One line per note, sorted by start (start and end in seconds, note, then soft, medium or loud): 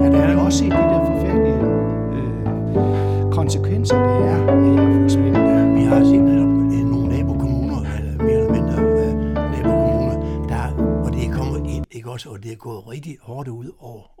0.00 0.70 E2 medium
0.00 0.74 E3 medium
0.00 0.75 A3 medium
0.00 2.76 B3 medium
0.00 0.16 C#4 medium
0.00 0.18 D4 medium
0.00 2.77 B4 medium
0.00 0.14 C#5 medium
0.14 0.74 D5 medium
0.18 0.71 D4 medium
0.71 1.14 D2 loud
0.71 1.00 E3 soft
0.71 1.32 E5 loud
0.75 1.00 A3 soft
0.75 1.01 D4 medium
0.75 1.28 E4 medium
1.17 1.57 D2 medium
1.29 1.60 A3 medium
1.29 1.84 A4 medium
1.60 2.42 A1 medium
1.60 2.42 E3 medium
1.60 2.43 A3 medium
1.60 2.43 D4 medium
2.46 2.73 A1 loud
2.74 3.42 G1 loud
2.74 3.13 G3 medium
2.74 3.13 B3 soft
2.74 3.14 D4 medium
3.47 3.87 G1 loud
3.90 5.29 G1 medium
3.90 4.18 B3 medium
3.90 4.49 B4 loud
4.19 4.44 G3 soft
4.19 4.45 B3 soft
4.19 4.45 D4 medium
4.48 4.75 C#4 medium
4.48 4.74 C#5 medium
4.77 5.30 D4 medium
4.77 5.36 D5 medium
5.33 5.73 A1 loud
5.33 5.72 E3 medium
5.33 5.72 A3 soft
5.33 5.72 C#4 medium
5.33 5.87 E4 medium
5.33 5.93 E5 loud
5.76 6.16 A1 medium
5.92 6.45 C#4 medium
5.92 6.45 C#5 medium
6.19 7.01 A1 medium
7.05 7.32 E1 medium
7.34 7.61 C#2 medium
7.63 8.45 D2 medium
8.19 8.47 A3 soft
8.19 8.73 A4 medium
8.49 9.60 D2 medium
8.49 8.87 E3 medium
8.49 8.76 A3 soft
8.49 8.87 D4 medium
8.77 9.31 A3 medium
8.77 9.37 A4 medium
9.36 9.42 D4 medium
9.36 9.42 D5 medium
9.63 9.90 C#2 medium
9.63 9.89 E3 soft
9.63 9.90 A3 soft
9.63 9.90 D4 soft
9.63 10.75 E4 medium
9.63 10.75 E5 medium
9.92 10.46 D2 medium
10.50 11.32 D2 medium
10.78 11.17 E3 medium
10.78 11.17 A3 soft
10.78 11.17 D4 medium
11.36 11.84 D2 medium